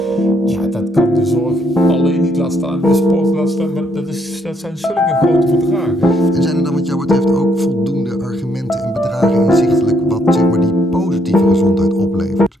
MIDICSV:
0, 0, Header, 1, 2, 480
1, 0, Start_track
1, 0, Tempo, 530973
1, 890, Time_signature, 4, 2, 24, 8
1, 11268, End_track
2, 0, Start_track
2, 0, Title_t, "Reed electric piano"
2, 0, Program_c, 0, 4
2, 0, Control_c, 0, 64, 127
2, 0, Note_on_c, 0, 55, 62
2, 0, Note_on_c, 0, 58, 61
2, 0, Note_on_c, 0, 64, 66
2, 0, Note_on_c, 0, 70, 81
2, 0, Note_on_c, 0, 72, 98
2, 0, Note_on_c, 0, 74, 86
2, 0, Note_on_c, 0, 76, 109
2, 158, Note_off_c, 0, 55, 0
2, 158, Note_on_c, 0, 55, 50
2, 163, Note_off_c, 0, 58, 0
2, 163, Note_on_c, 0, 58, 45
2, 164, Note_off_c, 0, 64, 0
2, 164, Note_on_c, 0, 64, 57
2, 371, Note_off_c, 0, 70, 0
2, 379, Note_off_c, 0, 55, 0
2, 382, Note_off_c, 0, 58, 0
2, 382, Note_off_c, 0, 64, 0
2, 870, Note_on_c, 0, 50, 83
2, 875, Note_on_c, 0, 60, 72
2, 878, Note_on_c, 0, 64, 75
2, 881, Note_on_c, 0, 65, 82
2, 901, Control_c, 0, 64, 0
2, 902, Note_off_c, 0, 76, 0
2, 904, Note_off_c, 0, 74, 0
2, 907, Note_off_c, 0, 72, 0
2, 1051, Control_c, 0, 64, 127
2, 1563, Note_off_c, 0, 50, 0
2, 1566, Note_off_c, 0, 60, 0
2, 1567, Note_off_c, 0, 64, 0
2, 1569, Note_off_c, 0, 65, 0
2, 1589, Note_on_c, 0, 53, 76
2, 1594, Note_on_c, 0, 60, 79
2, 1599, Note_on_c, 0, 64, 72
2, 1600, Note_on_c, 0, 69, 85
2, 1622, Control_c, 0, 64, 0
2, 1788, Control_c, 0, 64, 127
2, 2373, Note_off_c, 0, 53, 0
2, 2376, Note_off_c, 0, 60, 0
2, 2378, Note_off_c, 0, 64, 0
2, 2379, Note_off_c, 0, 69, 0
2, 2560, Note_on_c, 0, 55, 76
2, 2564, Note_on_c, 0, 64, 68
2, 2568, Note_on_c, 0, 69, 73
2, 2574, Note_on_c, 0, 70, 90
2, 2585, Control_c, 0, 64, 0
2, 2743, Control_c, 0, 64, 127
2, 3341, Note_off_c, 0, 55, 0
2, 3343, Note_off_c, 0, 64, 0
2, 3345, Note_off_c, 0, 69, 0
2, 3348, Note_off_c, 0, 70, 0
2, 4376, Note_on_c, 0, 76, 63
2, 4489, Note_off_c, 0, 76, 0
2, 4490, Note_on_c, 0, 79, 65
2, 4617, Note_off_c, 0, 79, 0
2, 4621, Note_on_c, 0, 76, 60
2, 4716, Note_on_c, 0, 50, 86
2, 4723, Note_on_c, 0, 60, 68
2, 4730, Note_on_c, 0, 64, 83
2, 4733, Note_on_c, 0, 65, 93
2, 4755, Control_c, 0, 64, 0
2, 4853, Note_off_c, 0, 76, 0
2, 4885, Control_c, 0, 64, 127
2, 5413, Note_off_c, 0, 50, 0
2, 5416, Note_off_c, 0, 60, 0
2, 5420, Note_off_c, 0, 64, 0
2, 5421, Note_off_c, 0, 65, 0
2, 5448, Note_on_c, 0, 53, 87
2, 5450, Note_on_c, 0, 60, 81
2, 5456, Note_on_c, 0, 64, 78
2, 5460, Note_on_c, 0, 68, 77
2, 5477, Control_c, 0, 64, 0
2, 5519, Note_on_c, 0, 69, 87
2, 5523, Note_off_c, 0, 68, 0
2, 5632, Control_c, 0, 64, 127
2, 6228, Note_off_c, 0, 53, 0
2, 6229, Note_off_c, 0, 60, 0
2, 6232, Note_off_c, 0, 64, 0
2, 6264, Note_off_c, 0, 69, 0
2, 6411, Note_on_c, 0, 55, 79
2, 6418, Note_on_c, 0, 64, 73
2, 6423, Note_on_c, 0, 69, 81
2, 6428, Note_on_c, 0, 70, 94
2, 6437, Control_c, 0, 64, 0
2, 6581, Control_c, 0, 64, 127
2, 7190, Note_off_c, 0, 55, 0
2, 7193, Note_off_c, 0, 64, 0
2, 7196, Note_off_c, 0, 69, 0
2, 7198, Note_off_c, 0, 70, 0
2, 7864, Note_on_c, 0, 76, 62
2, 8088, Note_off_c, 0, 76, 0
2, 8101, Note_on_c, 0, 74, 71
2, 8326, Note_off_c, 0, 74, 0
2, 8337, Note_on_c, 0, 55, 74
2, 8340, Note_on_c, 0, 64, 76
2, 8343, Note_on_c, 0, 76, 67
2, 8346, Note_on_c, 0, 69, 74
2, 8349, Note_on_c, 0, 70, 90
2, 8514, Note_off_c, 0, 55, 0
2, 8516, Note_off_c, 0, 64, 0
2, 8519, Note_off_c, 0, 69, 0
2, 8520, Note_off_c, 0, 70, 0
2, 8566, Note_off_c, 0, 76, 0
2, 8568, Note_on_c, 0, 50, 85
2, 8571, Note_on_c, 0, 60, 88
2, 8578, Note_on_c, 0, 64, 85
2, 8584, Note_on_c, 0, 65, 102
2, 8597, Control_c, 0, 64, 0
2, 8770, Control_c, 0, 64, 127
2, 9086, Note_off_c, 0, 50, 0
2, 9087, Note_off_c, 0, 60, 0
2, 9091, Note_off_c, 0, 64, 0
2, 9094, Note_off_c, 0, 65, 0
2, 9287, Note_on_c, 0, 53, 96
2, 9290, Note_on_c, 0, 60, 90
2, 9296, Note_on_c, 0, 64, 80
2, 9301, Note_on_c, 0, 68, 72
2, 9314, Control_c, 0, 64, 0
2, 9358, Note_on_c, 0, 69, 97
2, 9362, Note_off_c, 0, 68, 0
2, 9487, Control_c, 0, 64, 127
2, 10062, Note_off_c, 0, 53, 0
2, 10063, Note_off_c, 0, 60, 0
2, 10066, Note_off_c, 0, 64, 0
2, 10097, Note_off_c, 0, 69, 0
2, 10248, Note_on_c, 0, 55, 91
2, 10250, Note_on_c, 0, 64, 76
2, 10258, Note_on_c, 0, 69, 82
2, 10260, Note_on_c, 0, 70, 92
2, 10267, Control_c, 0, 64, 0
2, 10418, Control_c, 0, 64, 127
2, 11019, Note_off_c, 0, 55, 0
2, 11020, Note_off_c, 0, 64, 0
2, 11024, Note_off_c, 0, 69, 0
2, 11025, Note_off_c, 0, 70, 0
2, 11205, Note_on_c, 0, 55, 79
2, 11212, Note_on_c, 0, 64, 86
2, 11212, Note_on_c, 0, 69, 83
2, 11221, Note_on_c, 0, 70, 98
2, 11268, Note_off_c, 0, 55, 0
2, 11268, Note_off_c, 0, 64, 0
2, 11268, Note_off_c, 0, 69, 0
2, 11268, Note_off_c, 0, 70, 0
2, 11268, End_track
0, 0, End_of_file